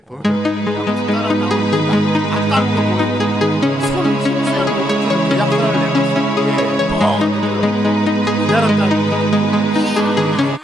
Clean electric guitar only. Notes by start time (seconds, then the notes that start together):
0.24 G#2
0.66 G#3
0.88 B3
1.09 D#4
1.30 B3
1.51 G#3
1.72 D#3
1.93 G#2
2.35 G#3
2.57 B3
2.78 D#4
2.99 B3
3.20 G#3
3.41 D#3
3.62 C#3
4.04 G#3
4.26 C#4
4.47 E4
4.68 C#4
4.89 G#3
5.10 E3
5.31 C#3
5.74 G#3
5.95 C#4
6.16 E4
6.37 C#4
6.58 G#3
6.79 E3
7.00 G#2
7.42 G#3
7.64 B3
7.85 D#4
8.06 B3
8.27 G#3
8.48 D#3
8.69 G#2
9.11 G#3
9.33 B3
9.54 D#4
9.75 B3
9.96 G#3
10.17 D#3
10.38 C#3